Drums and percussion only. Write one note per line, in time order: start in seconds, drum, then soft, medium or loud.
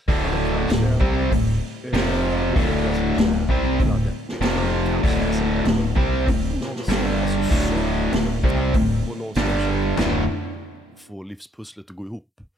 0.08 kick loud
0.08 open hi-hat medium
0.70 snare loud
0.70 open hi-hat medium
1.01 kick loud
1.32 kick medium
1.32 open hi-hat medium
1.94 snare loud
1.94 open hi-hat medium
2.56 kick loud
2.56 open hi-hat medium
3.18 snare loud
3.18 open hi-hat soft
3.49 kick loud
3.80 kick medium
3.80 open hi-hat medium
4.29 snare soft
4.42 snare loud
4.42 open hi-hat medium
5.04 kick loud
5.04 open hi-hat medium
5.65 snare loud
5.65 open hi-hat medium
5.96 kick loud
6.28 kick medium
6.28 open hi-hat medium
6.61 snare soft
6.76 snare soft
6.90 snare loud
6.90 open hi-hat medium
7.51 kick loud
7.51 open hi-hat medium
8.13 snare medium
8.13 open hi-hat medium
8.43 kick loud
8.74 kick medium
8.74 open hi-hat medium
9.35 snare medium
9.35 open hi-hat medium
9.97 snare medium
9.97 floor tom medium
9.97 crash medium